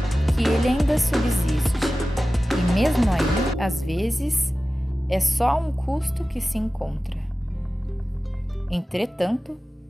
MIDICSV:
0, 0, Header, 1, 3, 480
1, 0, Start_track
1, 0, Tempo, 342857
1, 1116, Time_signature, 4, 2, 24, 8
1, 12256, End_track
2, 0, Start_track
2, 0, Title_t, "Sub bass"
2, 0, Program_c, 0, 38
2, 0, Note_on_c, 0, 31, 99
2, 153, Note_on_c, 0, 38, 111
2, 174, Note_off_c, 0, 31, 0
2, 876, Note_on_c, 0, 26, 88
2, 897, Note_off_c, 0, 38, 0
2, 1093, Note_off_c, 0, 26, 0
2, 1117, Note_on_c, 0, 34, 103
2, 2317, Note_on_c, 0, 29, 89
2, 2338, Note_off_c, 0, 34, 0
2, 3019, Note_off_c, 0, 29, 0
2, 3037, Note_on_c, 0, 34, 96
2, 3979, Note_off_c, 0, 34, 0
2, 3995, Note_on_c, 0, 34, 86
2, 4213, Note_off_c, 0, 34, 0
2, 4237, Note_on_c, 0, 36, 85
2, 4476, Note_on_c, 0, 29, 106
2, 4497, Note_off_c, 0, 36, 0
2, 4938, Note_off_c, 0, 29, 0
2, 4955, Note_on_c, 0, 36, 86
2, 8773, Note_off_c, 0, 36, 0
2, 8799, Note_on_c, 0, 29, 87
2, 12256, Note_off_c, 0, 29, 0
2, 12256, End_track
3, 0, Start_track
3, 0, Title_t, "Drums"
3, 44, Note_on_c, 9, 38, 58
3, 156, Note_on_c, 9, 42, 95
3, 163, Note_on_c, 9, 51, 90
3, 184, Note_off_c, 9, 38, 0
3, 296, Note_off_c, 9, 42, 0
3, 303, Note_off_c, 9, 51, 0
3, 391, Note_on_c, 9, 51, 65
3, 396, Note_on_c, 9, 42, 65
3, 397, Note_on_c, 9, 36, 105
3, 523, Note_on_c, 9, 40, 35
3, 531, Note_off_c, 9, 51, 0
3, 536, Note_off_c, 9, 42, 0
3, 537, Note_off_c, 9, 36, 0
3, 632, Note_on_c, 9, 51, 64
3, 638, Note_on_c, 9, 38, 117
3, 638, Note_on_c, 9, 42, 89
3, 647, Note_off_c, 9, 38, 0
3, 647, Note_on_c, 9, 38, 95
3, 663, Note_off_c, 9, 40, 0
3, 706, Note_off_c, 9, 51, 0
3, 706, Note_on_c, 9, 51, 65
3, 707, Note_off_c, 9, 38, 0
3, 707, Note_on_c, 9, 38, 95
3, 759, Note_off_c, 9, 51, 0
3, 759, Note_on_c, 9, 51, 89
3, 769, Note_off_c, 9, 38, 0
3, 769, Note_on_c, 9, 38, 121
3, 778, Note_off_c, 9, 42, 0
3, 876, Note_off_c, 9, 51, 0
3, 876, Note_on_c, 9, 51, 73
3, 878, Note_on_c, 9, 42, 67
3, 909, Note_off_c, 9, 38, 0
3, 1016, Note_off_c, 9, 51, 0
3, 1018, Note_off_c, 9, 42, 0
3, 1113, Note_on_c, 9, 51, 84
3, 1117, Note_on_c, 9, 36, 119
3, 1118, Note_on_c, 9, 42, 97
3, 1244, Note_on_c, 9, 40, 32
3, 1247, Note_on_c, 9, 38, 44
3, 1253, Note_off_c, 9, 51, 0
3, 1257, Note_off_c, 9, 36, 0
3, 1258, Note_off_c, 9, 42, 0
3, 1357, Note_on_c, 9, 36, 60
3, 1358, Note_on_c, 9, 42, 72
3, 1359, Note_on_c, 9, 51, 65
3, 1384, Note_off_c, 9, 40, 0
3, 1387, Note_off_c, 9, 38, 0
3, 1486, Note_off_c, 9, 42, 0
3, 1486, Note_on_c, 9, 42, 41
3, 1497, Note_off_c, 9, 36, 0
3, 1499, Note_off_c, 9, 51, 0
3, 1593, Note_on_c, 9, 51, 75
3, 1598, Note_off_c, 9, 42, 0
3, 1598, Note_on_c, 9, 38, 113
3, 1598, Note_on_c, 9, 42, 100
3, 1599, Note_off_c, 9, 38, 0
3, 1599, Note_on_c, 9, 38, 110
3, 1733, Note_off_c, 9, 51, 0
3, 1738, Note_off_c, 9, 42, 0
3, 1739, Note_off_c, 9, 38, 0
3, 1833, Note_on_c, 9, 51, 74
3, 1836, Note_on_c, 9, 40, 33
3, 1836, Note_on_c, 9, 42, 65
3, 1968, Note_off_c, 9, 51, 0
3, 1968, Note_on_c, 9, 51, 46
3, 1976, Note_off_c, 9, 40, 0
3, 1976, Note_off_c, 9, 42, 0
3, 2077, Note_on_c, 9, 42, 98
3, 2082, Note_off_c, 9, 51, 0
3, 2082, Note_on_c, 9, 51, 91
3, 2206, Note_on_c, 9, 40, 35
3, 2217, Note_off_c, 9, 42, 0
3, 2222, Note_off_c, 9, 51, 0
3, 2318, Note_on_c, 9, 36, 101
3, 2318, Note_on_c, 9, 42, 67
3, 2325, Note_on_c, 9, 51, 64
3, 2346, Note_off_c, 9, 40, 0
3, 2444, Note_on_c, 9, 40, 36
3, 2458, Note_off_c, 9, 36, 0
3, 2458, Note_off_c, 9, 42, 0
3, 2465, Note_off_c, 9, 51, 0
3, 2555, Note_on_c, 9, 38, 118
3, 2555, Note_on_c, 9, 42, 99
3, 2558, Note_off_c, 9, 38, 0
3, 2558, Note_on_c, 9, 38, 113
3, 2561, Note_on_c, 9, 51, 84
3, 2584, Note_off_c, 9, 40, 0
3, 2690, Note_off_c, 9, 38, 0
3, 2690, Note_on_c, 9, 38, 45
3, 2695, Note_off_c, 9, 42, 0
3, 2701, Note_off_c, 9, 51, 0
3, 2798, Note_off_c, 9, 38, 0
3, 2798, Note_on_c, 9, 38, 36
3, 2798, Note_on_c, 9, 42, 68
3, 2938, Note_off_c, 9, 38, 0
3, 2938, Note_off_c, 9, 42, 0
3, 3036, Note_on_c, 9, 42, 99
3, 3042, Note_on_c, 9, 38, 110
3, 3053, Note_on_c, 9, 51, 77
3, 3176, Note_off_c, 9, 42, 0
3, 3182, Note_off_c, 9, 38, 0
3, 3193, Note_off_c, 9, 51, 0
3, 3277, Note_on_c, 9, 36, 64
3, 3278, Note_on_c, 9, 42, 70
3, 3285, Note_on_c, 9, 51, 70
3, 3404, Note_off_c, 9, 42, 0
3, 3404, Note_on_c, 9, 42, 41
3, 3417, Note_off_c, 9, 36, 0
3, 3425, Note_off_c, 9, 51, 0
3, 3515, Note_off_c, 9, 42, 0
3, 3515, Note_on_c, 9, 38, 121
3, 3515, Note_on_c, 9, 42, 105
3, 3515, Note_on_c, 9, 51, 95
3, 3516, Note_off_c, 9, 38, 0
3, 3516, Note_on_c, 9, 38, 120
3, 3655, Note_off_c, 9, 42, 0
3, 3655, Note_off_c, 9, 51, 0
3, 3656, Note_off_c, 9, 38, 0
3, 3749, Note_on_c, 9, 51, 80
3, 3755, Note_on_c, 9, 40, 35
3, 3755, Note_on_c, 9, 42, 72
3, 3765, Note_on_c, 9, 38, 105
3, 3889, Note_off_c, 9, 51, 0
3, 3895, Note_off_c, 9, 40, 0
3, 3895, Note_off_c, 9, 42, 0
3, 3905, Note_off_c, 9, 38, 0
3, 3980, Note_on_c, 9, 38, 99
3, 3994, Note_on_c, 9, 42, 96
3, 3997, Note_on_c, 9, 51, 80
3, 4120, Note_off_c, 9, 38, 0
3, 4127, Note_on_c, 9, 38, 106
3, 4132, Note_off_c, 9, 51, 0
3, 4132, Note_on_c, 9, 51, 83
3, 4134, Note_off_c, 9, 42, 0
3, 4229, Note_off_c, 9, 51, 0
3, 4229, Note_on_c, 9, 51, 78
3, 4237, Note_on_c, 9, 36, 110
3, 4237, Note_on_c, 9, 42, 72
3, 4267, Note_off_c, 9, 38, 0
3, 4353, Note_on_c, 9, 38, 41
3, 4364, Note_off_c, 9, 42, 0
3, 4364, Note_on_c, 9, 40, 35
3, 4364, Note_on_c, 9, 42, 40
3, 4369, Note_off_c, 9, 51, 0
3, 4377, Note_off_c, 9, 36, 0
3, 4477, Note_off_c, 9, 38, 0
3, 4477, Note_off_c, 9, 42, 0
3, 4477, Note_on_c, 9, 38, 115
3, 4477, Note_on_c, 9, 42, 96
3, 4483, Note_on_c, 9, 51, 57
3, 4504, Note_off_c, 9, 40, 0
3, 4603, Note_off_c, 9, 51, 0
3, 4603, Note_on_c, 9, 36, 61
3, 4603, Note_on_c, 9, 51, 79
3, 4617, Note_off_c, 9, 38, 0
3, 4617, Note_off_c, 9, 42, 0
3, 4708, Note_off_c, 9, 51, 0
3, 4708, Note_on_c, 9, 51, 90
3, 4714, Note_on_c, 9, 38, 115
3, 4716, Note_on_c, 9, 42, 71
3, 4743, Note_off_c, 9, 36, 0
3, 4841, Note_off_c, 9, 42, 0
3, 4841, Note_on_c, 9, 42, 40
3, 4847, Note_off_c, 9, 51, 0
3, 4847, Note_on_c, 9, 51, 78
3, 4848, Note_off_c, 9, 38, 0
3, 4848, Note_on_c, 9, 38, 103
3, 4954, Note_off_c, 9, 42, 0
3, 4954, Note_on_c, 9, 42, 88
3, 4987, Note_off_c, 9, 51, 0
3, 4988, Note_off_c, 9, 38, 0
3, 5094, Note_off_c, 9, 42, 0
3, 5195, Note_on_c, 9, 42, 66
3, 5322, Note_off_c, 9, 42, 0
3, 5322, Note_on_c, 9, 42, 37
3, 5435, Note_off_c, 9, 42, 0
3, 5435, Note_on_c, 9, 42, 89
3, 5575, Note_off_c, 9, 42, 0
3, 5675, Note_on_c, 9, 42, 61
3, 5815, Note_off_c, 9, 42, 0
3, 5915, Note_on_c, 9, 42, 92
3, 6055, Note_off_c, 9, 42, 0
3, 6155, Note_on_c, 9, 42, 62
3, 6283, Note_off_c, 9, 42, 0
3, 6283, Note_on_c, 9, 42, 34
3, 6397, Note_off_c, 9, 42, 0
3, 6397, Note_on_c, 9, 42, 86
3, 6537, Note_off_c, 9, 42, 0
3, 6639, Note_on_c, 9, 42, 65
3, 6779, Note_off_c, 9, 42, 0
3, 6879, Note_on_c, 9, 42, 83
3, 7019, Note_off_c, 9, 42, 0
3, 7118, Note_on_c, 9, 42, 61
3, 7242, Note_off_c, 9, 42, 0
3, 7242, Note_on_c, 9, 42, 35
3, 7356, Note_off_c, 9, 42, 0
3, 7356, Note_on_c, 9, 42, 87
3, 7496, Note_off_c, 9, 42, 0
3, 7596, Note_on_c, 9, 42, 59
3, 7736, Note_off_c, 9, 42, 0
3, 7835, Note_on_c, 9, 42, 91
3, 7975, Note_off_c, 9, 42, 0
3, 8075, Note_on_c, 9, 42, 62
3, 8204, Note_off_c, 9, 42, 0
3, 8204, Note_on_c, 9, 42, 35
3, 8315, Note_off_c, 9, 42, 0
3, 8315, Note_on_c, 9, 42, 84
3, 8455, Note_off_c, 9, 42, 0
3, 8556, Note_on_c, 9, 42, 60
3, 8696, Note_off_c, 9, 42, 0
3, 8794, Note_on_c, 9, 42, 80
3, 8934, Note_off_c, 9, 42, 0
3, 9035, Note_on_c, 9, 42, 61
3, 9160, Note_off_c, 9, 42, 0
3, 9160, Note_on_c, 9, 42, 34
3, 9275, Note_off_c, 9, 42, 0
3, 9275, Note_on_c, 9, 42, 87
3, 9415, Note_off_c, 9, 42, 0
3, 9516, Note_on_c, 9, 42, 56
3, 9656, Note_off_c, 9, 42, 0
3, 9756, Note_on_c, 9, 42, 83
3, 9896, Note_off_c, 9, 42, 0
3, 9995, Note_on_c, 9, 42, 60
3, 10121, Note_off_c, 9, 42, 0
3, 10121, Note_on_c, 9, 42, 36
3, 10233, Note_off_c, 9, 42, 0
3, 10233, Note_on_c, 9, 42, 84
3, 10373, Note_off_c, 9, 42, 0
3, 10473, Note_on_c, 9, 42, 61
3, 10613, Note_off_c, 9, 42, 0
3, 10714, Note_on_c, 9, 42, 77
3, 10854, Note_off_c, 9, 42, 0
3, 10954, Note_on_c, 9, 42, 59
3, 11083, Note_off_c, 9, 42, 0
3, 11083, Note_on_c, 9, 42, 32
3, 11195, Note_off_c, 9, 42, 0
3, 11195, Note_on_c, 9, 42, 84
3, 11335, Note_off_c, 9, 42, 0
3, 11434, Note_on_c, 9, 42, 55
3, 11574, Note_off_c, 9, 42, 0
3, 11674, Note_on_c, 9, 42, 78
3, 11814, Note_off_c, 9, 42, 0
3, 11915, Note_on_c, 9, 42, 60
3, 12041, Note_off_c, 9, 42, 0
3, 12041, Note_on_c, 9, 42, 34
3, 12153, Note_off_c, 9, 42, 0
3, 12153, Note_on_c, 9, 42, 82
3, 12256, Note_off_c, 9, 42, 0
3, 12256, End_track
0, 0, End_of_file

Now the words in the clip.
que ele ainda subsiste, e mesmo aí, às vezes, é só um custo que se encontra. Entretanto,